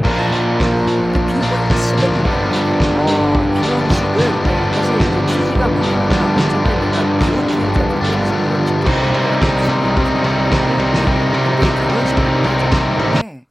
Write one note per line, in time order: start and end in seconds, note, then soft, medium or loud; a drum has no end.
0.03 0.30 A#1 medium
0.03 1.40 A#2 medium
0.03 1.43 F3 medium
0.03 1.41 A#3 medium
0.03 1.40 D4 loud
0.03 8.82 F4 medium
0.03 2.26 F4 medium
0.03 2.23 C5 medium
0.03 2.23 A#5 medium
0.03 8.82 D6 medium
0.03 kick loud
0.03 crash loud
0.31 0.57 A#2 medium
0.31 closed hi-hat medium
0.60 0.85 A#1 medium
0.60 kick loud
0.60 snare loud
0.87 0.99 A#2 medium
0.87 closed hi-hat medium
1.00 1.13 A#1 medium
1.15 1.40 A#2 loud
1.15 kick loud
1.41 1.68 A#1 medium
1.41 1.68 A#2 medium
1.41 1.70 F3 medium
1.41 1.68 A#3 medium
1.41 1.72 D4 medium
1.41 closed hi-hat medium
1.69 2.23 A#2 medium
1.69 1.97 A#2 medium
1.69 2.26 F3 medium
1.69 2.24 A#3 medium
1.69 2.27 D4 medium
1.69 kick loud
1.69 snare loud
1.95 2.09 A#1 medium
1.95 snare medium
1.95 closed hi-hat loud
2.09 2.23 D2 medium
2.09 snare soft
2.24 2.50 G1 medium
2.24 3.65 G2 medium
2.24 3.61 D3 medium
2.24 4.46 F3 medium
2.24 3.63 G3 loud
2.24 3.63 B3 loud
2.24 3.61 D4 medium
2.24 4.47 G4 loud
2.24 8.82 B4 medium
2.24 8.82 G5 medium
2.24 kick loud
2.51 2.77 G2 medium
2.51 closed hi-hat medium
2.80 3.05 G1 medium
2.80 kick loud
2.80 snare loud
3.06 3.19 G2 medium
3.06 closed hi-hat loud
3.20 3.33 G1 medium
3.34 3.60 G2 loud
3.34 kick loud
3.61 3.88 G1 medium
3.61 3.89 D3 medium
3.61 3.90 G3 medium
3.61 3.92 B3 medium
3.61 3.92 D4 medium
3.61 closed hi-hat medium
3.65 3.89 G2 medium
3.89 4.43 G2 medium
3.89 4.18 G2 medium
3.89 4.44 D3 medium
3.89 4.45 G3 medium
3.89 4.46 B3 medium
3.89 4.47 D4 medium
3.89 kick loud
3.89 snare loud
4.16 4.29 G1 loud
4.16 snare medium
4.16 closed hi-hat loud
4.30 4.43 G2 medium
4.44 4.71 G1 medium
4.44 5.81 G2 medium
4.44 5.81 D3 medium
4.44 6.65 F3 loud
4.44 5.83 G3 loud
4.44 5.81 B3 loud
4.44 5.80 D4 loud
4.44 6.66 G4 loud
4.44 kick loud
4.71 4.98 G2 medium
4.71 closed hi-hat medium
5.00 5.26 G1 medium
5.00 kick loud
5.00 snare loud
5.27 5.39 G2 medium
5.27 closed hi-hat medium
5.40 5.54 G1 medium
5.55 5.81 G2 loud
5.55 kick loud
5.81 6.08 G1 medium
5.81 6.07 G2 medium
5.81 6.08 D3 medium
5.81 6.10 G3 medium
5.81 6.08 B3 medium
5.81 6.08 D4 medium
5.81 closed hi-hat medium
6.08 6.62 G2 medium
6.08 6.38 G2 medium
6.08 6.63 D3 medium
6.08 6.65 G3 medium
6.08 6.64 B3 medium
6.08 6.65 D4 loud
6.08 kick loud
6.08 snare loud
6.36 6.50 G1 loud
6.36 snare medium
6.36 closed hi-hat loud
6.51 6.64 G2 medium
6.63 6.91 G1 loud
6.63 8.01 G2 loud
6.63 8.01 D3 loud
6.63 8.85 F3 medium
6.63 8.01 G3 medium
6.63 8.01 B3 loud
6.63 7.99 D4 medium
6.63 8.85 G4 loud
6.63 kick loud
6.91 7.18 G2 medium
6.91 closed hi-hat medium
7.21 7.46 G1 medium
7.21 kick loud
7.21 snare loud
7.47 7.60 G2 medium
7.47 closed hi-hat loud
7.61 7.74 G1 medium
7.75 8.01 G2 loud
7.75 kick loud
8.01 8.28 G1 medium
8.01 8.28 G2 medium
8.01 8.29 D3 medium
8.01 8.29 G3 medium
8.01 8.29 B3 medium
8.01 8.28 D4 medium
8.01 closed hi-hat loud
8.29 8.83 G2 medium
8.29 8.84 D3 medium
8.29 8.84 G3 medium
8.29 8.85 B3 medium
8.29 8.85 D4 medium
8.85 9.11 C2 medium
8.85 9.12 C3 loud
8.85 9.13 D#3 medium
8.85 9.13 G3 loud
8.85 9.14 C4 loud
8.85 13.22 D#4 medium
8.85 9.14 D#4 loud
8.85 9.14 G4 loud
8.85 13.22 C5 medium
8.85 13.22 G5 medium
8.85 11.04 D#6 medium
8.85 kick loud
8.85 crash loud
9.12 9.39 C3 medium
9.12 9.41 C3 medium
9.12 9.40 D#3 medium
9.12 9.41 G3 medium
9.12 9.42 C4 medium
9.12 9.42 D#4 medium
9.12 9.41 G4 loud
9.12 ride medium
9.41 9.67 C2 medium
9.41 9.68 C3 loud
9.41 9.67 D#3 medium
9.41 9.69 G3 loud
9.41 9.69 C4 loud
9.41 9.70 D#4 loud
9.41 9.69 G4 loud
9.41 kick loud
9.41 snare loud
9.41 ride loud
9.68 9.83 C3 loud
9.68 9.95 C3 medium
9.68 9.96 D#3 medium
9.68 9.96 G3 medium
9.68 9.96 C4 medium
9.68 9.97 D#4 medium
9.68 9.97 G4 medium
9.68 ride medium
9.82 9.95 C2 medium
9.96 10.23 C3 medium
9.96 10.22 C3 loud
9.96 10.23 D#3 loud
9.96 10.23 G3 medium
9.96 10.24 C4 medium
9.96 10.24 D#4 loud
9.96 10.24 G4 loud
9.96 kick loud
9.96 ride medium
10.23 10.49 C2 medium
10.23 10.49 C3 medium
10.23 10.50 D#3 medium
10.23 10.50 G3 loud
10.23 10.50 C4 loud
10.23 10.51 D#4 loud
10.23 10.51 G4 loud
10.23 ride medium
10.51 10.77 C3 loud
10.51 10.79 D#3 loud
10.51 10.78 G3 loud
10.51 10.78 C4 loud
10.51 10.78 D#4 loud
10.51 10.80 G4 loud
10.51 kick loud
10.51 snare loud
10.51 ride loud
10.77 11.04 C2 medium
10.77 11.05 C3 medium
10.77 11.06 D#3 medium
10.77 11.06 G3 medium
10.77 11.06 C4 loud
10.77 11.07 D#4 loud
10.77 11.07 G4 medium
10.77 ride medium
10.94 snare medium
11.06 11.33 C2 medium
11.06 11.32 C3 loud
11.06 11.33 D#3 loud
11.06 11.33 G3 loud
11.06 11.34 C4 loud
11.06 11.34 D#4 loud
11.06 11.34 G4 loud
11.06 13.22 D6 medium
11.06 kick loud
11.06 ride loud
11.33 11.60 C3 medium
11.33 11.62 D#3 medium
11.33 11.61 G3 medium
11.33 11.61 C4 medium
11.33 11.62 D#4 loud
11.33 11.63 G4 loud
11.33 ride medium
11.61 11.88 C2 medium
11.61 11.88 C3 loud
11.61 11.89 D#3 medium
11.61 11.90 G3 medium
11.61 11.90 C4 loud
11.61 11.90 D#4 loud
11.61 11.90 G4 loud
11.61 kick loud
11.61 snare loud
11.61 ride loud
11.89 12.04 C3 medium
11.89 12.16 C3 medium
11.89 12.16 D#3 medium
11.89 12.17 G3 medium
11.89 12.18 C4 loud
11.89 12.18 D#4 loud
11.89 12.17 G4 medium
11.89 ride medium
12.03 12.16 C2 medium
12.17 12.43 C3 loud
12.17 12.43 C3 medium
12.17 12.44 D#3 loud
12.17 12.44 G3 loud
12.17 12.44 C4 loud
12.17 12.45 D#4 loud
12.17 12.45 G4 loud
12.17 kick loud
12.17 ride loud
12.44 12.70 C2 medium
12.44 12.70 C3 medium
12.44 12.72 D#3 medium
12.44 12.71 G3 loud
12.44 12.72 C4 loud
12.44 12.72 D#4 loud
12.44 12.73 G4 loud
12.44 ride medium
12.71 12.97 C3 loud
12.71 12.98 C3 loud
12.71 13.00 D#3 loud
12.71 12.98 G3 loud
12.71 12.99 C4 loud
12.71 13.00 D#4 loud
12.71 13.00 G4 loud
12.71 kick loud
12.71 snare loud
12.71 ride loud
12.99 13.22 A1 loud
12.99 13.22 C3 medium
12.99 13.22 D#3 medium
12.99 13.22 G3 loud
12.99 13.22 C4 medium
12.99 13.22 D#4 medium
12.99 13.22 G4 loud
12.99 ride medium
13.14 snare medium